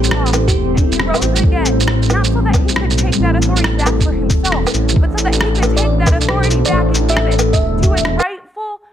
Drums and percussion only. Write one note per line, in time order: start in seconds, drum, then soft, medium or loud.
0.04 shaker medium
0.11 cross-stick loud
0.26 shaker soft
0.33 cabasa medium
0.33 low woodblock medium
0.48 kick medium
0.48 shaker medium
0.77 kick loud
0.77 cabasa medium
0.92 shaker medium
0.99 cross-stick loud
1.14 low woodblock medium
1.14 shaker soft
1.22 cabasa medium
1.36 shaker medium
1.43 kick loud
1.66 cabasa medium
1.80 shaker medium
1.88 cross-stick loud
2.02 shaker soft
2.10 cabasa medium
2.10 low woodblock medium
2.24 shaker medium
2.54 kick loud
2.54 cabasa medium
2.54 low woodblock medium
2.68 shaker medium
2.76 cross-stick loud
2.90 shaker soft
2.98 cabasa medium
3.13 shaker medium
3.42 cabasa medium
3.57 shaker medium
3.64 cross-stick loud
3.79 shaker soft
3.86 cabasa medium
3.86 low woodblock medium
4.01 kick medium
4.01 shaker medium
4.30 kick loud
4.30 cabasa medium
4.45 shaker medium
4.52 cross-stick loud
4.67 low woodblock medium
4.67 shaker soft
4.74 cabasa medium
4.89 shaker medium
4.96 kick loud
5.18 cabasa medium
5.33 shaker medium
5.41 cross-stick loud
5.55 shaker soft
5.63 cabasa medium
5.63 low woodblock medium
5.77 shaker medium
6.07 kick loud
6.07 cabasa medium
6.07 low woodblock medium
6.21 shaker medium
6.29 cross-stick loud
6.43 shaker soft
6.51 cabasa medium
6.65 shaker medium
6.95 cabasa medium
7.09 shaker medium
7.17 cross-stick loud
7.31 shaker soft
7.39 cabasa medium
7.39 low woodblock medium
7.53 kick medium
7.53 shaker medium
7.83 kick loud
7.83 cabasa medium
7.97 shaker medium
8.05 cross-stick loud
8.20 low woodblock medium
8.20 shaker soft